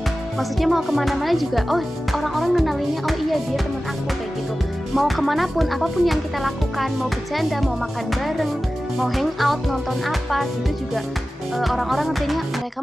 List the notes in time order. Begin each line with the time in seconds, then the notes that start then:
Already playing: C#3 E3 A3 C#4 E4 A4 F#5
0.06 A1 E4, kick, clap, closed hi-hat
0.19 closed hi-hat
0.32 A2, open hi-hat
0.44 A2, closed hi-hat
0.56 B1 B2 D3 F#3 B3 D4 F#4 D5, kick, closed hi-hat
0.70 closed hi-hat
0.82 B2, open hi-hat
0.95 B2, closed hi-hat
1.07 B1, kick, clap, closed hi-hat
1.20 closed hi-hat
1.33 B2, open hi-hat
1.45 B2, closed hi-hat
1.57 B1 A4, kick, closed hi-hat
1.71 closed hi-hat
1.83 B2, open hi-hat
1.96 B2, closed hi-hat
2.08 B1, kick, clap, closed hi-hat
2.21 closed hi-hat
2.33 B2 B3 D4 F#4 E5, open hi-hat
2.46 B2, closed hi-hat
2.57 C#2 C#3 E3 G3 C#4 E4 G4 C#5, kick, closed hi-hat
2.71 closed hi-hat
2.84 C#3, open hi-hat
2.97 C#3, closed hi-hat
3.09 C#2, kick, clap, closed hi-hat
3.22 closed hi-hat
3.33 C#3 E4, open hi-hat
3.47 C#3, closed hi-hat
3.58 C#2 G4, kick, clap, closed hi-hat
3.72 closed hi-hat
3.85 C#3 G3 C#4 E4 C#5, open hi-hat
3.98 C#3 G3 C#4 E4 B4, closed hi-hat
4.09 C#2 F#4, kick, clap, closed hi-hat
4.22 closed hi-hat
4.35 C#3, open hi-hat
4.48 C#3, closed hi-hat
4.59 E2 B2 E3 G3 B3 E4 G4 B4, kick, closed hi-hat
4.73 closed hi-hat
4.86 E1, open hi-hat
4.98 E1, closed hi-hat
5.11 E2, kick, clap, closed hi-hat
5.23 closed hi-hat
5.36 E1, open hi-hat
5.48 E1, closed hi-hat
5.60 E2 B4, kick, closed hi-hat
5.74 closed hi-hat
5.86 E1, open hi-hat
5.99 E1, closed hi-hat
6.12 E2, kick, clap, closed hi-hat
6.25 closed hi-hat
6.37 E1 G3 B3 E4 C#5, open hi-hat
6.50 E1, closed hi-hat
6.61 A1 C#3 A3 C#4 E4 A4 C#5, kick, closed hi-hat
6.75 closed hi-hat
6.87 A2, open hi-hat
7.00 A2, closed hi-hat
7.11 A1 G4, kick, clap, closed hi-hat
7.25 closed hi-hat
7.36 A2 F#4, open hi-hat
7.50 A2, closed hi-hat
7.61 A1 E4, kick, closed hi-hat
7.76 closed hi-hat
7.88 A2, open hi-hat
8.01 A2 A3 C#4 E4 F#5, closed hi-hat
8.13 A1, kick, clap, closed hi-hat
8.26 closed hi-hat
8.38 A2, open hi-hat
8.50 A2, closed hi-hat
8.62 B1 B2 D3 F#3 B3 D4 F#4 D5, kick, closed hi-hat
8.76 closed hi-hat
8.89 B2, open hi-hat
9.01 B2, closed hi-hat
9.14 B1, kick, clap, closed hi-hat
9.27 closed hi-hat
9.38 B2 A4, open hi-hat
9.52 B2, closed hi-hat
9.63 B1 B4, kick, closed hi-hat
9.78 closed hi-hat
9.90 B2, open hi-hat
10.03 B2, closed hi-hat
10.15 B1, kick, clap, closed hi-hat
10.28 closed hi-hat
10.39 B2 B3 D4 F#4 B4 E5, open hi-hat
10.53 B2, closed hi-hat
10.64 C#2 C#3 E3 G3 C#4 E4 G4 C#5, kick, closed hi-hat
10.78 closed hi-hat
10.91 C#3, open hi-hat
11.03 C#3, closed hi-hat
11.16 C#2, kick, clap, closed hi-hat
11.28 closed hi-hat
11.40 C#3 F#4, open hi-hat
11.54 C#3, closed hi-hat
11.65 C#2 E4, kick, clap, closed hi-hat
11.79 closed hi-hat
11.92 C#3 G3 C#4 E4 C#5, open hi-hat
12.04 C#3 G3 C#4 E4 B4, closed hi-hat
12.16 C#2, kick, clap, closed hi-hat
12.29 clap, closed hi-hat
12.42 C#3, open hi-hat
12.54 C#3, clap